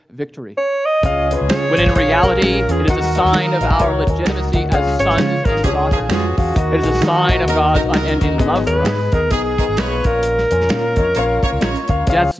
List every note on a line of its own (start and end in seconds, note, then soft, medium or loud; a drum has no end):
0.57 0.87 C#5 medium
0.86 1.31 D#5 loud
1.03 1.34 C#2 loud
1.03 1.74 C#3 medium
1.03 2.66 F3 medium
1.03 2.65 C#4 medium
1.03 1.24 C#4 loud
1.03 1.24 F4 medium
1.03 2.66 G#4 medium
1.03 1.25 G#4 medium
1.03 1.25 F5 loud
1.03 kick loud
1.03 closed hi-hat medium
1.31 1.45 C#4 medium
1.31 1.45 F4 medium
1.31 1.46 G#4 medium
1.31 1.46 B4 loud
1.31 closed hi-hat medium
1.41 1.48 C#2 medium
1.49 1.62 C#4 medium
1.49 1.70 C#4 medium
1.49 1.63 F4 medium
1.49 1.71 F4 medium
1.49 1.63 G#4 medium
1.49 1.71 G#4 medium
1.49 1.92 C#5 loud
1.49 finger snap medium
1.49 snare loud
1.49 closed hi-hat medium
1.77 1.93 G#1 medium
1.77 1.91 C#4 medium
1.77 1.91 F4 medium
1.77 1.92 G#4 medium
1.77 1.92 F5 medium
1.77 closed hi-hat medium
1.86 kick medium
1.86 snare soft
1.95 2.19 A#1 medium
1.95 2.16 C#4 medium
1.95 2.16 F4 medium
1.95 2.17 G#4 medium
1.95 2.25 C#5 loud
1.95 2.17 F5 medium
1.95 kick medium
1.95 closed hi-hat medium
2.23 2.38 B1 medium
2.23 2.37 C#4 medium
2.23 2.37 F4 medium
2.23 2.38 G#4 medium
2.23 2.73 A#4 medium
2.23 2.38 F5 medium
2.23 kick medium
2.23 closed hi-hat soft
2.41 2.64 A#1 medium
2.41 2.55 C#4 medium
2.41 2.63 C#4 medium
2.41 2.55 F4 medium
2.41 2.63 F4 medium
2.41 2.63 G#4 medium
2.41 2.56 G#4 medium
2.41 2.63 F5 medium
2.41 finger snap medium
2.41 snare loud
2.41 closed hi-hat medium
2.68 2.84 E2 medium
2.68 2.76 C#4 medium
2.68 2.83 C#4 medium
2.68 2.76 F4 medium
2.68 2.83 F4 medium
2.68 2.76 G#4 medium
2.68 2.84 G#4 medium
2.68 2.89 G#4 medium
2.68 2.84 B4 medium
2.68 closed hi-hat medium
2.87 3.19 D#2 loud
2.87 3.58 D#3 medium
2.87 4.50 F#3 medium
2.87 3.08 D#4 loud
2.87 4.50 D#4 medium
2.87 3.09 F#4 medium
2.87 3.32 F#4 medium
2.87 4.50 A#4 medium
2.87 3.09 A#4 medium
2.87 3.09 F#5 loud
2.87 kick loud
2.87 closed hi-hat medium
3.03 snare soft
3.15 3.29 D#4 medium
3.15 3.30 F#4 medium
3.15 3.30 A#4 medium
3.15 3.30 F#5 medium
3.15 closed hi-hat medium
3.24 3.32 D#2 medium
3.24 snare soft
3.32 3.56 D#3 loud
3.32 3.46 D#4 medium
3.32 3.54 D#4 medium
3.32 3.47 F#4 medium
3.32 3.55 A#4 medium
3.32 3.48 A#4 medium
3.32 3.55 F5 medium
3.32 finger snap medium
3.32 snare loud
3.32 closed hi-hat medium
3.60 3.76 A#1 medium
3.60 3.75 D#4 medium
3.60 3.75 F#4 medium
3.60 3.76 A#4 medium
3.60 3.76 F5 medium
3.60 closed hi-hat medium
3.70 kick medium
3.79 4.03 C#2 medium
3.79 4.00 D#4 medium
3.79 4.01 F#4 medium
3.79 4.01 A#4 medium
3.79 4.01 C#5 loud
3.79 kick medium
3.79 closed hi-hat medium
4.07 4.23 D#2 medium
4.07 4.22 D#4 medium
4.07 4.23 A#4 medium
4.07 4.23 G#5 medium
4.07 kick medium
4.07 closed hi-hat soft
4.25 4.49 C#2 medium
4.25 4.39 D#4 medium
4.25 4.47 D#4 medium
4.25 4.39 F#4 medium
4.25 4.47 F#4 medium
4.25 4.40 A#4 medium
4.25 4.48 A#4 medium
4.25 4.48 F#5 medium
4.25 finger snap loud
4.25 snare medium
4.25 closed hi-hat medium
4.53 4.69 D2 medium
4.53 4.68 D#4 medium
4.53 4.68 F#4 medium
4.53 4.68 A#4 medium
4.53 4.68 F#5 medium
4.53 kick medium
4.53 closed hi-hat medium
4.71 4.95 C#2 loud
4.71 5.42 C#3 medium
4.71 4.93 C#4 loud
4.71 4.93 F4 loud
4.71 4.94 G#4 loud
4.71 4.94 F5 loud
4.71 kick loud
4.71 closed hi-hat medium
4.87 snare soft
4.99 5.15 G#1 medium
4.99 5.13 C#4 medium
4.99 5.46 C#5 medium
4.99 closed hi-hat medium
5.10 snare soft
5.17 5.41 C#3 medium
5.17 5.31 G#3 medium
5.17 5.31 C#4 medium
5.17 5.39 C#4 medium
5.17 5.32 F4 medium
5.17 5.39 F4 medium
5.17 5.39 G#4 medium
5.17 5.40 F5 medium
5.17 finger snap medium
5.17 snare loud
5.17 closed hi-hat medium
5.45 5.61 G#1 medium
5.45 5.54 F3 medium
5.45 5.60 C#4 medium
5.45 5.54 C#4 medium
5.45 5.60 F4 medium
5.45 5.54 G#4 medium
5.45 5.60 G#4 medium
5.45 5.64 A#4 medium
5.45 5.61 F5 medium
5.45 kick medium
5.45 closed hi-hat medium
5.56 snare soft
5.64 5.95 C#2 medium
5.64 5.73 F3 medium
5.64 5.73 C#4 medium
5.64 5.85 C#4 medium
5.64 5.85 F4 medium
5.64 5.73 G#4 medium
5.64 6.13 G#4 medium
5.64 5.85 G#4 medium
5.64 5.86 C#5 medium
5.64 kick medium
5.64 closed hi-hat medium
5.91 5.98 F3 medium
5.91 6.05 C#4 medium
5.91 5.98 C#4 medium
5.91 6.06 F4 medium
5.91 5.98 G#4 medium
5.91 6.06 G#4 medium
5.91 6.06 F5 medium
5.91 kick medium
5.91 closed hi-hat soft
5.99 6.08 A#1 medium
6.09 6.32 F2 medium
6.09 6.54 F3 medium
6.09 6.23 G#3 medium
6.09 6.30 C#4 medium
6.09 6.23 C#4 medium
6.09 6.54 C#4 medium
6.09 6.30 F4 medium
6.09 6.24 F4 medium
6.09 6.37 F#4 medium
6.09 6.31 G#4 medium
6.09 6.54 G#4 loud
6.09 6.31 B4 medium
6.09 finger snap medium
6.09 snare medium
6.09 closed hi-hat medium
6.37 6.53 E2 medium
6.37 6.51 C#4 medium
6.37 6.51 F4 medium
6.37 8.17 F#4 medium
6.37 6.52 G#4 medium
6.37 6.52 F5 medium
6.37 kick medium
6.37 open hi-hat soft
6.55 6.79 D#2 medium
6.55 7.25 D#3 medium
6.55 6.76 A#3 medium
6.55 6.76 D#4 medium
6.55 6.77 F#4 medium
6.55 6.77 D#5 loud
6.55 kick loud
6.55 closed hi-hat medium
6.82 6.99 A#1 medium
6.82 6.97 A#3 medium
6.82 6.97 D#4 medium
6.82 6.97 F#4 medium
6.82 6.98 G#4 medium
6.82 closed hi-hat medium
6.94 snare soft
7.00 7.24 D#3 medium
7.00 7.23 A#3 medium
7.00 7.15 D#4 medium
7.00 7.15 F#4 medium
7.00 7.16 A#4 medium
7.00 finger snap medium
7.00 snare loud
7.00 closed hi-hat medium
7.28 7.46 A#1 medium
7.28 7.37 F#3 medium
7.28 7.43 A#3 medium
7.28 7.43 D#4 medium
7.28 7.37 D#4 medium
7.28 7.43 F#4 medium
7.28 7.38 A#4 medium
7.28 7.44 D#5 medium
7.28 kick medium
7.28 closed hi-hat medium
7.46 7.78 D#2 medium
7.46 7.58 F#3 medium
7.46 7.68 A#3 medium
7.46 7.68 D#4 medium
7.46 7.57 D#4 medium
7.46 7.69 F#4 medium
7.46 7.58 A#4 medium
7.46 7.69 D#5 loud
7.46 closed hi-hat medium
7.74 7.81 F#3 medium
7.74 7.89 A#3 medium
7.74 7.89 D#4 medium
7.74 7.81 D#4 medium
7.74 7.93 D#4 medium
7.74 7.89 F#4 medium
7.74 7.81 A#4 medium
7.74 7.90 D#5 medium
7.74 kick medium
7.74 closed hi-hat medium
7.83 7.92 B1 medium
7.92 8.16 C#2 medium
7.92 8.37 F#3 medium
7.92 8.14 A#3 medium
7.92 8.20 C#4 medium
7.92 8.06 D#4 medium
7.92 8.14 D#4 medium
7.92 8.37 D#4 medium
7.92 8.20 F4 medium
7.92 8.14 F#4 medium
7.92 8.07 F#4 medium
7.92 8.38 A#4 loud
7.92 8.07 A#4 medium
7.92 8.14 D#5 loud
7.92 finger snap medium
7.92 snare loud
7.92 closed hi-hat medium
8.08 closed hi-hat medium
8.20 8.37 D#2 medium
8.20 8.34 A#3 medium
8.20 8.35 D#4 medium
8.20 8.65 D#4 medium
8.20 8.35 F#4 medium
8.20 8.65 F#4 medium
8.20 8.35 A#4 medium
8.20 kick medium
8.20 closed hi-hat medium
8.38 8.63 G#1 medium
8.38 9.09 G#2 medium
8.38 8.60 B3 loud
8.38 8.60 D#4 medium
8.38 8.60 G#4 loud
8.38 8.61 D#5 loud
8.38 kick loud
8.38 closed hi-hat medium
8.55 snare soft
8.65 8.82 D#2 medium
8.65 8.80 B3 medium
8.65 8.80 D#4 medium
8.65 8.81 G#4 medium
8.65 9.15 B4 loud
8.65 8.81 C#5 medium
8.65 closed hi-hat medium
8.83 9.08 G#2 medium
8.83 9.05 B3 medium
8.83 8.98 D#4 medium
8.83 9.06 D#4 medium
8.83 9.06 G#4 medium
8.83 8.99 G#4 medium
8.83 8.99 B4 medium
8.83 9.06 D#5 medium
8.83 finger snap medium
8.83 snare loud
8.83 closed hi-hat medium
9.11 9.31 D#2 medium
9.11 9.21 D#3 medium
9.11 9.26 B3 medium
9.11 9.21 B3 medium
9.11 9.27 D#4 medium
9.11 9.21 G#4 medium
9.11 9.27 G#4 medium
9.11 9.33 A#4 medium
9.11 9.27 D#5 medium
9.11 kick medium
9.11 closed hi-hat medium
9.30 9.62 B1 medium
9.30 9.41 D#3 medium
9.30 9.52 B3 medium
9.30 9.41 B3 medium
9.30 9.52 D#4 medium
9.30 9.81 G#4 medium
9.30 9.52 G#4 medium
9.30 9.41 G#4 loud
9.30 9.53 D#5 medium
9.30 kick medium
9.30 closed hi-hat medium
9.58 9.65 D#3 medium
9.58 9.73 B3 medium
9.58 9.65 B3 medium
9.58 9.73 D#4 medium
9.58 9.64 G#4 medium
9.58 9.73 G#4 medium
9.58 9.73 D#5 medium
9.58 kick medium
9.58 closed hi-hat soft
9.68 9.76 G#1 medium
9.76 10.00 B1 medium
9.76 10.22 A#3 medium
9.76 9.99 B3 medium
9.76 9.90 D#4 medium
9.76 9.99 D#4 medium
9.76 10.22 F4 medium
9.76 9.91 G#4 medium
9.76 9.99 G#4 medium
9.76 9.91 B4 medium
9.76 10.08 B4 medium
9.76 10.22 C#5 loud
9.76 9.99 D#5 medium
9.76 finger snap medium
9.76 snare medium
9.76 closed hi-hat medium
10.04 10.43 A#1 medium
10.04 10.66 A#2 medium
10.04 10.40 C#4 medium
10.04 10.40 F4 medium
10.04 10.41 A#4 medium
10.04 11.90 A#4 medium
10.04 10.41 F5 medium
10.04 kick loud
10.04 closed hi-hat medium
10.23 closed hi-hat medium
10.38 snare soft
10.51 10.67 F2 medium
10.51 10.65 C#4 medium
10.51 10.65 F4 medium
10.51 10.65 A#4 medium
10.51 10.66 G#5 medium
10.51 closed hi-hat medium
10.61 snare soft
10.69 10.98 A#2 loud
10.69 10.83 C#4 medium
10.69 10.90 C#4 medium
10.69 10.90 F4 medium
10.69 10.83 F4 medium
10.69 10.84 A#4 medium
10.69 10.91 F5 medium
10.69 finger snap medium
10.69 snare loud
10.69 closed hi-hat medium
10.96 11.12 F2 medium
10.96 11.05 A#3 medium
10.96 11.11 C#4 medium
10.96 11.11 F4 medium
10.96 11.05 F4 medium
10.96 11.11 A#4 medium
10.96 11.06 C#5 medium
10.96 11.12 D#5 medium
10.96 kick medium
10.96 closed hi-hat medium
11.15 11.39 A#1 medium
11.15 11.25 A#3 medium
11.15 11.37 C#4 loud
11.15 11.25 F4 medium
11.15 11.37 F4 medium
11.15 11.37 A#4 medium
11.15 11.25 C#5 medium
11.15 11.38 F5 loud
11.15 closed hi-hat medium
11.42 11.49 A#3 medium
11.42 11.57 C#4 medium
11.42 11.49 F4 medium
11.42 11.57 F4 medium
11.42 11.58 A#4 medium
11.42 11.49 C#5 medium
11.42 11.58 F5 medium
11.42 muted fingered electric bass stroke soft
11.42 kick medium
11.42 closed hi-hat soft
11.52 11.60 C#2 medium
11.60 11.73 A#1 medium
11.60 12.06 A#3 medium
11.60 11.75 C#4 medium
11.60 11.82 C#4 medium
11.60 11.82 F4 medium
11.60 11.75 F4 medium
11.60 12.06 F4 medium
11.60 11.82 A#4 medium
11.60 11.76 A#4 medium
11.60 12.06 C#5 loud
11.60 11.83 D#5 medium
11.60 finger snap medium
11.60 snare loud
11.60 closed hi-hat medium
11.75 closed hi-hat medium
11.88 12.05 D2 medium
11.88 12.03 C#4 medium
11.88 12.03 F4 medium
11.88 12.03 A#4 medium
11.88 12.03 F5 medium
11.88 kick medium
11.88 closed hi-hat medium
12.07 12.30 C#2 loud
12.07 12.31 C#3 medium
12.07 12.28 C#4 loud
12.07 12.29 F4 loud
12.07 12.29 G#4 medium
12.07 12.29 F5 loud
12.07 kick loud
12.07 closed hi-hat medium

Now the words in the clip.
victory, when in reality it is a sign of our legitimacy as sons and daughters. It is a sign of God's unending love for us. Death's